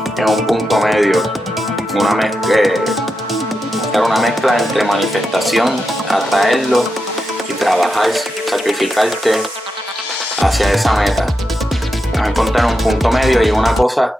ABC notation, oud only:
X:1
M:4/4
L:1/16
Q:1/4=139
K:A
V:1 name="Oud"
D E, E, D E, E, D E, D E, E, C E, E, E E, | E A, A, E A, A, E A, D A, A, C A, A, A, A, | D E, E, D E, E, D E, D E, E, C E, E, E E, | C E, E, C E, E, C E, C E, E, A, E, E, D E, |
E A, A, E A, A, E A, E A, A, D A, A, =F A, | C E, E, C E, E, C E, z8 | D E, E, D E, E, D E, D E, E, C E, E, E E, | C E, E, C E, E, C E, C E, E, A, E, E, D E, |]